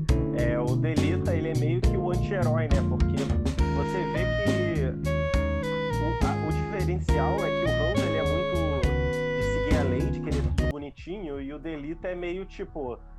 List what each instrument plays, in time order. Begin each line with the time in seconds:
0.09 fingered electric bass B1, tine electric piano D3 A3 C#4 E4, kick, closed hi-hat
0.38 fingered electric bass B1, closed hi-hat
0.53 muted fingered electric bass stroke
0.67 fingered electric bass B2, closed hi-hat
0.96 fingered electric bass F#2, tine electric piano D3 A3 C#4 F#4, snare, closed hi-hat
1.25 fingered electric bass F#2, closed hi-hat
1.40 muted fingered electric bass stroke
1.55 fingered electric bass B2, closed hi-hat
1.82 fingered electric bass A#1, tine electric piano D3 G#3 A#3 F4, kick, closed hi-hat
2.13 fingered electric bass A#1, closed hi-hat
2.28 muted fingered electric bass stroke
2.41 fingered electric bass A#2, closed hi-hat
2.70 fingered electric bass F2, tine electric piano D3 G#3 A#3 F4, kick, snare
3.00 fingered electric bass F2, tine electric piano F5, kick
3.15 muted fingered electric bass stroke, snare
3.29 fingered electric bass D2, tine electric piano D5, floor tom
3.45 snare
3.57 fingered electric bass D#2, tine electric piano D#3 G#3 C#4 F4, soprano saxophone A#4, kick, crash
3.88 closed hi-hat
4.15 fingered electric bass A#1, soprano saxophone D#5, closed hi-hat
4.45 fingered electric bass G#2, tine electric piano D#3 G#3 C#4 F4, snare, closed hi-hat
4.75 fingered electric bass D#2, closed hi-hat
5.03 fingered electric bass D#2, soprano saxophone C#5, closed hi-hat
5.34 fingered electric bass D#2, tine electric piano D#3 G#3 C#4 D#4, kick, closed hi-hat
5.62 soprano saxophone B4, closed hi-hat
5.90 fingered electric bass A#1, soprano saxophone A#4, closed hi-hat
6.20 fingered electric bass G#2, tine electric piano D#3 G#3 C#4 F4, soprano saxophone G#4, kick, snare, closed hi-hat
6.49 fingered electric bass D#2, closed hi-hat
6.79 fingered electric bass D#2, closed hi-hat
7.08 fingered electric bass D#2, tine electric piano D#3 G#3 C#4 F4, soprano saxophone A#4, kick, closed hi-hat
7.38 soprano saxophone C#5, closed hi-hat
7.65 fingered electric bass A#1, soprano saxophone D#5, closed hi-hat
7.94 fingered electric bass G#2, tine electric piano D#3 G#3 C#4 G#4, soprano saxophone C#5, snare, closed hi-hat
8.24 fingered electric bass D#2, closed hi-hat
8.53 fingered electric bass D#2, closed hi-hat
8.82 fingered electric bass C#2, tine electric piano D#3 B3 C#4 F#4, soprano saxophone B4, kick, closed hi-hat
9.13 closed hi-hat
9.40 fingered electric bass G#1, closed hi-hat
9.71 fingered electric bass F#2, tine electric piano D#3 B3 C#4 F4, kick, snare, closed hi-hat
9.99 fingered electric bass C#2, tine electric piano G#5, closed hi-hat
10.29 fingered electric bass C#2, snare
10.44 floor tom
10.58 fingered electric bass C#2, tine electric piano D#3 B3 C#4 F#4, soprano saxophone D#5, kick, closed hi-hat